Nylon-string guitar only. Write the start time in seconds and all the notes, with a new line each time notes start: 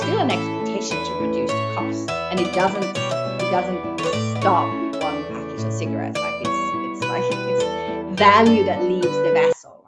0.01 A2
0.29 A3 C#4 E4
0.60 A3 C#4 E4
0.90 E2
1.19 A3 C#4 E4
1.50 A2
1.79 A3 C#4 E4
2.08 E2
2.37 G3 B3 E4
2.66 G3 B3 E4
2.96 B2
3.25 G3 B3 E4
3.54 E2
3.83 G3 B3 E4
4.13 A2
4.42 A3 C#4 E4
4.71 A3 C#4 E4
5.00 E2
5.29 C#3 A3 E4
5.57 A2
5.85 A3 C#4 E4
6.14 E2
6.43 G3 B3 E4
6.72 G3 B3 E4
7.00 B2
7.29 G3 B3 E4
7.58 E2
7.87 G3 B3 E4
8.18 G2
8.46 G3 B3 D4
8.75 G3 B3 D4
9.04 D3
9.32 G3 B3 D4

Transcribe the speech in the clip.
still an expectation to reduce the cost, and it doesn't it doesn't stop with one package of cigarettes. Like it's it's like it's value that leaves the vessel,